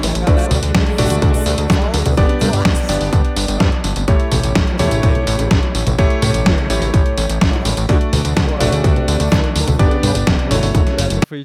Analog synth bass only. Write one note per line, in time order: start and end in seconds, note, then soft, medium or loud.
0.03 0.12 A1 medium
0.15 0.24 A1 medium
0.27 0.36 D2 loud
0.51 0.60 D2 loud
0.63 0.72 D2 medium
0.75 0.84 D2 loud
0.98 1.08 A1 medium
1.10 1.19 D2 medium
1.22 1.31 D2 loud
1.46 1.55 D2 loud
1.58 1.67 D2 medium
1.70 1.79 D2 loud
1.94 2.03 D2 medium
2.06 2.15 D2 medium
2.17 2.27 G1 loud
2.41 2.50 G2 loud
2.53 2.62 G1 medium
2.65 2.74 D1 loud
2.89 2.98 G1 medium
3.01 3.10 G1 medium
3.13 3.22 G1 loud
3.36 3.46 G1 loud
3.48 3.58 G1 medium
3.60 3.69 G2 loud
3.84 3.93 G1 medium
3.96 4.05 G1 medium
4.08 4.17 A1 loud
4.32 4.41 A1 loud
4.44 4.53 A1 medium
4.56 4.65 A1 loud
4.79 4.89 E2 medium
4.91 5.00 A1 medium
5.03 5.12 A1 loud
5.27 5.36 A1 loud
5.39 5.48 A1 medium
5.51 5.60 A1 loud
5.75 5.84 A1 medium
5.86 5.96 A1 medium
5.98 6.08 A1 loud
6.22 6.31 A2 loud
6.34 6.43 A1 medium
6.46 6.55 G1 loud
6.70 6.79 A1 loud
6.82 6.91 A1 medium
6.94 7.03 A1 loud
7.18 7.27 A1 loud
7.29 7.39 A1 medium
7.41 7.50 A1 loud
7.65 7.74 A1 loud
7.77 7.86 A1 medium
7.89 7.98 D2 loud
8.13 8.22 D2 loud
8.25 8.34 D2 medium
8.37 8.46 D2 loud
8.60 8.69 A1 medium
8.72 8.81 D2 medium
8.84 8.93 D2 loud
9.08 9.17 D2 loud
9.20 9.29 D2 medium
9.32 9.41 D2 loud
9.55 9.65 D2 medium
9.67 9.77 D2 medium
9.79 9.88 G1 loud
10.03 10.12 G2 loud
10.15 10.24 G1 medium
10.27 10.36 D1 loud
10.51 10.60 G1 medium
10.63 10.72 G1 medium
10.75 10.84 F#1 loud
10.98 11.08 F#1 loud
11.10 11.19 F#1 medium